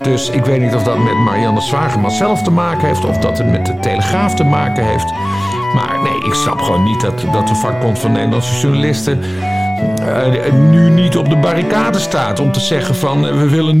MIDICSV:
0, 0, Header, 1, 4, 480
1, 0, Start_track
1, 0, Tempo, 705882
1, 656, Time_signature, 6, 3, 24, 8
1, 6411, Tempo, 736196
1, 9222, End_track
2, 0, Start_track
2, 0, Title_t, "Recorder"
2, 0, Program_c, 0, 74
2, 0, Note_on_c, 0, 73, 84
2, 174, Note_off_c, 0, 73, 0
2, 177, Note_on_c, 0, 74, 86
2, 411, Note_off_c, 0, 74, 0
2, 416, Note_on_c, 0, 76, 95
2, 660, Note_on_c, 0, 83, 114
2, 670, Note_off_c, 0, 76, 0
2, 897, Note_on_c, 0, 81, 85
2, 908, Note_off_c, 0, 83, 0
2, 1137, Note_off_c, 0, 81, 0
2, 1140, Note_on_c, 0, 80, 96
2, 1369, Note_off_c, 0, 80, 0
2, 1373, Note_on_c, 0, 78, 97
2, 1670, Note_off_c, 0, 78, 0
2, 1854, Note_on_c, 0, 81, 97
2, 2088, Note_off_c, 0, 81, 0
2, 2091, Note_on_c, 0, 76, 102
2, 2454, Note_on_c, 0, 78, 100
2, 2464, Note_off_c, 0, 76, 0
2, 2568, Note_off_c, 0, 78, 0
2, 2572, Note_on_c, 0, 79, 100
2, 2807, Note_on_c, 0, 78, 118
2, 2817, Note_off_c, 0, 79, 0
2, 3282, Note_on_c, 0, 81, 105
2, 3293, Note_off_c, 0, 78, 0
2, 3515, Note_on_c, 0, 83, 92
2, 3525, Note_off_c, 0, 81, 0
2, 3572, Note_on_c, 0, 85, 93
2, 3582, Note_off_c, 0, 83, 0
2, 3628, Note_on_c, 0, 83, 87
2, 3638, Note_off_c, 0, 85, 0
2, 3675, Note_on_c, 0, 85, 104
2, 3685, Note_off_c, 0, 83, 0
2, 3721, Note_on_c, 0, 83, 92
2, 3731, Note_off_c, 0, 85, 0
2, 3788, Note_on_c, 0, 85, 95
2, 3799, Note_off_c, 0, 83, 0
2, 3827, Note_on_c, 0, 83, 112
2, 3837, Note_off_c, 0, 85, 0
2, 3989, Note_off_c, 0, 83, 0
2, 3993, Note_on_c, 0, 85, 115
2, 4224, Note_off_c, 0, 85, 0
2, 4228, Note_on_c, 0, 86, 115
2, 4460, Note_off_c, 0, 86, 0
2, 4464, Note_on_c, 0, 83, 104
2, 4776, Note_off_c, 0, 83, 0
2, 4950, Note_on_c, 0, 81, 114
2, 5198, Note_on_c, 0, 76, 91
2, 5208, Note_off_c, 0, 81, 0
2, 5443, Note_off_c, 0, 76, 0
2, 6403, Note_on_c, 0, 78, 114
2, 6642, Note_on_c, 0, 76, 82
2, 6652, Note_off_c, 0, 78, 0
2, 6884, Note_on_c, 0, 74, 97
2, 6894, Note_off_c, 0, 76, 0
2, 7125, Note_on_c, 0, 73, 95
2, 7135, Note_off_c, 0, 74, 0
2, 7603, Note_on_c, 0, 76, 83
2, 7612, Note_off_c, 0, 73, 0
2, 7840, Note_off_c, 0, 76, 0
2, 7844, Note_on_c, 0, 74, 99
2, 9028, Note_off_c, 0, 74, 0
2, 9222, End_track
3, 0, Start_track
3, 0, Title_t, "Harpsichord"
3, 0, Program_c, 1, 6
3, 0, Note_on_c, 1, 49, 51
3, 0, Note_on_c, 1, 61, 48
3, 0, Note_on_c, 1, 64, 50
3, 0, Note_on_c, 1, 69, 50
3, 143, Note_off_c, 1, 49, 0
3, 162, Note_on_c, 1, 47, 47
3, 384, Note_off_c, 1, 47, 0
3, 410, Note_on_c, 1, 49, 60
3, 613, Note_off_c, 1, 61, 0
3, 619, Note_off_c, 1, 64, 0
3, 624, Note_on_c, 1, 57, 46
3, 625, Note_off_c, 1, 69, 0
3, 630, Note_off_c, 1, 49, 0
3, 633, Note_on_c, 1, 66, 53
3, 645, Note_on_c, 1, 69, 55
3, 656, Note_on_c, 1, 50, 61
3, 873, Note_off_c, 1, 50, 0
3, 873, Note_off_c, 1, 57, 0
3, 896, Note_on_c, 1, 49, 58
3, 1112, Note_off_c, 1, 49, 0
3, 1136, Note_on_c, 1, 47, 48
3, 1352, Note_off_c, 1, 47, 0
3, 1378, Note_on_c, 1, 45, 54
3, 1593, Note_off_c, 1, 45, 0
3, 1620, Note_on_c, 1, 44, 59
3, 1833, Note_off_c, 1, 44, 0
3, 1854, Note_on_c, 1, 42, 62
3, 2056, Note_off_c, 1, 66, 0
3, 2056, Note_on_c, 1, 57, 53
3, 2062, Note_off_c, 1, 69, 0
3, 2067, Note_on_c, 1, 67, 54
3, 2069, Note_off_c, 1, 42, 0
3, 2080, Note_on_c, 1, 73, 54
3, 2090, Note_on_c, 1, 40, 60
3, 2306, Note_off_c, 1, 57, 0
3, 2307, Note_off_c, 1, 40, 0
3, 2324, Note_on_c, 1, 42, 58
3, 2543, Note_off_c, 1, 42, 0
3, 2564, Note_on_c, 1, 43, 54
3, 2772, Note_on_c, 1, 57, 51
3, 2774, Note_off_c, 1, 67, 0
3, 2780, Note_on_c, 1, 66, 50
3, 2781, Note_off_c, 1, 73, 0
3, 2782, Note_off_c, 1, 43, 0
3, 2789, Note_on_c, 1, 74, 47
3, 2802, Note_on_c, 1, 42, 56
3, 3020, Note_off_c, 1, 42, 0
3, 3021, Note_off_c, 1, 57, 0
3, 3040, Note_on_c, 1, 44, 56
3, 3258, Note_off_c, 1, 44, 0
3, 3278, Note_on_c, 1, 40, 65
3, 3485, Note_on_c, 1, 59, 61
3, 3487, Note_off_c, 1, 66, 0
3, 3491, Note_off_c, 1, 74, 0
3, 3494, Note_on_c, 1, 62, 57
3, 3495, Note_off_c, 1, 40, 0
3, 3507, Note_on_c, 1, 74, 61
3, 3514, Note_on_c, 1, 43, 65
3, 3733, Note_off_c, 1, 43, 0
3, 3756, Note_on_c, 1, 47, 64
3, 3968, Note_off_c, 1, 59, 0
3, 3972, Note_off_c, 1, 62, 0
3, 3974, Note_off_c, 1, 47, 0
3, 3996, Note_on_c, 1, 49, 58
3, 4214, Note_off_c, 1, 49, 0
3, 4233, Note_on_c, 1, 50, 58
3, 4452, Note_off_c, 1, 50, 0
3, 4474, Note_on_c, 1, 49, 54
3, 4692, Note_off_c, 1, 49, 0
3, 4711, Note_on_c, 1, 47, 70
3, 4916, Note_on_c, 1, 64, 58
3, 4924, Note_off_c, 1, 74, 0
3, 4926, Note_on_c, 1, 69, 57
3, 4931, Note_off_c, 1, 47, 0
3, 4936, Note_on_c, 1, 73, 53
3, 4946, Note_on_c, 1, 45, 63
3, 5170, Note_off_c, 1, 45, 0
3, 5195, Note_on_c, 1, 47, 62
3, 5417, Note_off_c, 1, 47, 0
3, 5439, Note_on_c, 1, 49, 52
3, 5644, Note_off_c, 1, 64, 0
3, 5649, Note_off_c, 1, 69, 0
3, 5650, Note_on_c, 1, 62, 52
3, 5655, Note_off_c, 1, 73, 0
3, 5657, Note_on_c, 1, 66, 54
3, 5661, Note_off_c, 1, 49, 0
3, 5672, Note_on_c, 1, 71, 52
3, 5681, Note_on_c, 1, 47, 57
3, 5901, Note_off_c, 1, 47, 0
3, 5921, Note_on_c, 1, 45, 61
3, 6141, Note_off_c, 1, 45, 0
3, 6163, Note_on_c, 1, 42, 67
3, 6365, Note_off_c, 1, 62, 0
3, 6374, Note_off_c, 1, 66, 0
3, 6374, Note_on_c, 1, 62, 56
3, 6382, Note_off_c, 1, 71, 0
3, 6383, Note_on_c, 1, 67, 57
3, 6384, Note_off_c, 1, 42, 0
3, 6392, Note_on_c, 1, 71, 51
3, 6405, Note_on_c, 1, 43, 59
3, 6618, Note_off_c, 1, 43, 0
3, 6639, Note_on_c, 1, 45, 62
3, 6854, Note_off_c, 1, 45, 0
3, 6880, Note_on_c, 1, 47, 49
3, 7079, Note_off_c, 1, 62, 0
3, 7084, Note_off_c, 1, 67, 0
3, 7087, Note_on_c, 1, 57, 44
3, 7088, Note_off_c, 1, 71, 0
3, 7095, Note_off_c, 1, 47, 0
3, 7096, Note_on_c, 1, 67, 48
3, 7106, Note_on_c, 1, 69, 48
3, 7116, Note_on_c, 1, 45, 50
3, 7334, Note_off_c, 1, 45, 0
3, 7355, Note_on_c, 1, 47, 51
3, 7575, Note_off_c, 1, 47, 0
3, 7600, Note_on_c, 1, 49, 61
3, 7807, Note_off_c, 1, 57, 0
3, 7811, Note_off_c, 1, 67, 0
3, 7817, Note_off_c, 1, 69, 0
3, 7817, Note_on_c, 1, 57, 48
3, 7820, Note_off_c, 1, 49, 0
3, 7828, Note_on_c, 1, 66, 46
3, 7839, Note_on_c, 1, 69, 47
3, 7846, Note_on_c, 1, 50, 54
3, 8065, Note_off_c, 1, 50, 0
3, 8067, Note_off_c, 1, 57, 0
3, 8089, Note_on_c, 1, 52, 57
3, 8306, Note_off_c, 1, 52, 0
3, 8335, Note_on_c, 1, 55, 54
3, 8549, Note_off_c, 1, 55, 0
3, 8573, Note_on_c, 1, 54, 53
3, 8788, Note_off_c, 1, 54, 0
3, 8806, Note_on_c, 1, 50, 49
3, 9026, Note_off_c, 1, 50, 0
3, 9055, Note_on_c, 1, 52, 63
3, 9222, Note_off_c, 1, 52, 0
3, 9222, Note_off_c, 1, 66, 0
3, 9222, Note_off_c, 1, 69, 0
3, 9222, End_track
4, 0, Start_track
4, 0, Title_t, "Cello"
4, 0, Program_c, 2, 42
4, 0, Note_on_c, 2, 49, 68
4, 167, Note_off_c, 2, 49, 0
4, 171, Note_on_c, 2, 47, 57
4, 408, Note_off_c, 2, 47, 0
4, 411, Note_on_c, 2, 49, 69
4, 648, Note_off_c, 2, 49, 0
4, 652, Note_on_c, 2, 50, 64
4, 890, Note_off_c, 2, 50, 0
4, 900, Note_on_c, 2, 49, 69
4, 1133, Note_off_c, 2, 49, 0
4, 1138, Note_on_c, 2, 47, 70
4, 1381, Note_on_c, 2, 45, 69
4, 1391, Note_off_c, 2, 47, 0
4, 1613, Note_off_c, 2, 45, 0
4, 1617, Note_on_c, 2, 44, 70
4, 1851, Note_off_c, 2, 44, 0
4, 1856, Note_on_c, 2, 42, 72
4, 2096, Note_on_c, 2, 40, 81
4, 2107, Note_off_c, 2, 42, 0
4, 2329, Note_off_c, 2, 40, 0
4, 2334, Note_on_c, 2, 42, 80
4, 2565, Note_off_c, 2, 42, 0
4, 2569, Note_on_c, 2, 43, 67
4, 2804, Note_on_c, 2, 42, 77
4, 2814, Note_off_c, 2, 43, 0
4, 3037, Note_off_c, 2, 42, 0
4, 3041, Note_on_c, 2, 44, 73
4, 3272, Note_off_c, 2, 44, 0
4, 3276, Note_on_c, 2, 40, 72
4, 3503, Note_off_c, 2, 40, 0
4, 3508, Note_on_c, 2, 43, 80
4, 3752, Note_on_c, 2, 47, 70
4, 3762, Note_off_c, 2, 43, 0
4, 3987, Note_off_c, 2, 47, 0
4, 3992, Note_on_c, 2, 49, 71
4, 4226, Note_off_c, 2, 49, 0
4, 4230, Note_on_c, 2, 50, 76
4, 4458, Note_off_c, 2, 50, 0
4, 4462, Note_on_c, 2, 49, 75
4, 4703, Note_off_c, 2, 49, 0
4, 4707, Note_on_c, 2, 47, 73
4, 4949, Note_off_c, 2, 47, 0
4, 4953, Note_on_c, 2, 45, 75
4, 5187, Note_off_c, 2, 45, 0
4, 5191, Note_on_c, 2, 47, 74
4, 5435, Note_off_c, 2, 47, 0
4, 5440, Note_on_c, 2, 49, 80
4, 5681, Note_off_c, 2, 49, 0
4, 5686, Note_on_c, 2, 47, 77
4, 5924, Note_off_c, 2, 47, 0
4, 5931, Note_on_c, 2, 45, 63
4, 6166, Note_off_c, 2, 45, 0
4, 6169, Note_on_c, 2, 42, 74
4, 6412, Note_on_c, 2, 43, 77
4, 6422, Note_off_c, 2, 42, 0
4, 6639, Note_off_c, 2, 43, 0
4, 6643, Note_on_c, 2, 45, 65
4, 6882, Note_on_c, 2, 47, 69
4, 6892, Note_off_c, 2, 45, 0
4, 7122, Note_on_c, 2, 45, 66
4, 7131, Note_off_c, 2, 47, 0
4, 7361, Note_on_c, 2, 47, 60
4, 7371, Note_off_c, 2, 45, 0
4, 7602, Note_off_c, 2, 47, 0
4, 7605, Note_on_c, 2, 49, 68
4, 7835, Note_off_c, 2, 49, 0
4, 7839, Note_on_c, 2, 50, 75
4, 8079, Note_off_c, 2, 50, 0
4, 8083, Note_on_c, 2, 52, 61
4, 8323, Note_off_c, 2, 52, 0
4, 8326, Note_on_c, 2, 55, 61
4, 8564, Note_off_c, 2, 55, 0
4, 8571, Note_on_c, 2, 54, 69
4, 8806, Note_off_c, 2, 54, 0
4, 8809, Note_on_c, 2, 50, 57
4, 9056, Note_on_c, 2, 52, 64
4, 9066, Note_off_c, 2, 50, 0
4, 9222, Note_off_c, 2, 52, 0
4, 9222, End_track
0, 0, End_of_file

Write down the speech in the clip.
Dus ik weet niet of dat met Marianne Zwageman zelf te maken heeft, of dat het met de Telegraaf te maken heeft. Maar nee, ik snap gewoon niet dat, dat de vakbond van Nederlandse journalisten eh, nu niet op de barricade staat om te zeggen van we willen